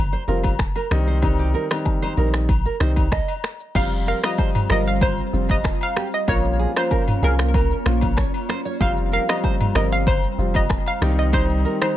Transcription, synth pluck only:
3.76 F5
4.08 F5
4.25 D#5
4.72 D#5
4.88 F5
5.02 C5
5.51 D#5
5.83 F5
6.14 D#5
6.29 C#5
6.78 C5
7.24 A#4
8.82 F5
9.13 F5
9.30 D#5
9.76 D#5
9.92 F5
10.08 C5
10.56 D#5
10.88 F5
11.19 D#5
11.34 C5
11.82 C5

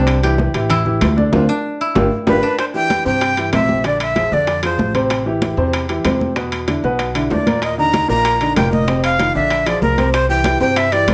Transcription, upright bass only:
Already playing: C2
0.54 A1
1.01 D2
1.33 D2
1.96 G1
2.28 G1
3.06 G2
3.53 A#1
4.32 F2
4.78 A1
5.57 E2
6.05 E2
6.84 B1
7.31 D#2
8.09 A#1
8.57 F1
9.35 A#1
9.82 C2
10.61 G2
11.08 D2

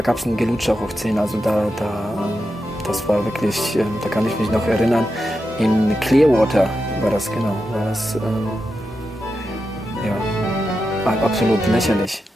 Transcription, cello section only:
Already playing: C2
0.29 F2
3.10 E2
5.86 C3
7.25 A2
8.70 B2
9.19 A3
9.45 G3
9.81 A3
9.94 B3
10.19 A3
10.43 G3
10.67 F#3
10.78 G3
11.14 A3
11.37 G3
11.60 F#3
11.83 D#3

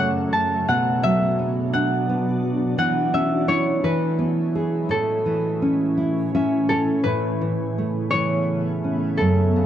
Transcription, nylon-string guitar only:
Already playing: F#2 C#3 C#4
0.00 A3
0.68 B2
1.04 F#3
1.39 B3
1.74 D4
2.09 B3
2.78 E3
3.14 C#4
3.48 E4
3.84 E3
4.19 B3
4.55 G#4
4.89 A2
5.26 E3
5.62 C#4
5.97 E4
6.34 C#4 E5
6.70 C#5
7.05 A2
7.42 E3
7.78 A3
8.13 E3
8.84 C#4
9.21 F#2
9.56 C#3

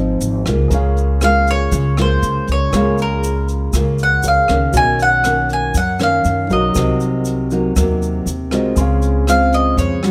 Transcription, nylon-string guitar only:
Already playing: G#2 F3 C4 D#4
0.47 G#3 A#3 F4
0.73 C#3
1.22 G#3 A#3 F4
1.73 C#3
1.98 G#3 A#3 F4
2.74 C#3 G#3 A#3 F4
3.74 C#3 G#3 A#3 F4
4.49 D#3 A#3 C#4
4.75 B2
5.25 D#3 A#3 C#4
5.76 F#2
6.00 D#3 A#3 C#4
6.50 F#3 A#3 D#4
6.76 C3
7.51 F#3 A#3 D#4
7.76 C3 F#3 A#3 D#4
8.52 G#3 C4 F4
8.77 C#3
9.28 G#3 C4 F4
9.78 C#3
10.03 G3 D4 F#4

